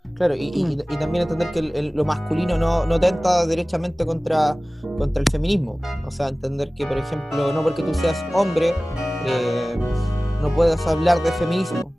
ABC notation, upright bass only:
X:1
M:4/4
L:1/8
Q:"Swing" 1/4=122
K:Bbphr
V:1 name="Upright bass" clef=bass
B,,,4 F,,,4 | A,,,2 =G,,,2 E,,4 | B,,,4 F,,,2 =C,,2 | F,,,4 B,,,4 |
E,,3 _F,, B,,,3 =G,,, | A,,,3 G,,, E,,2 B,,2 |]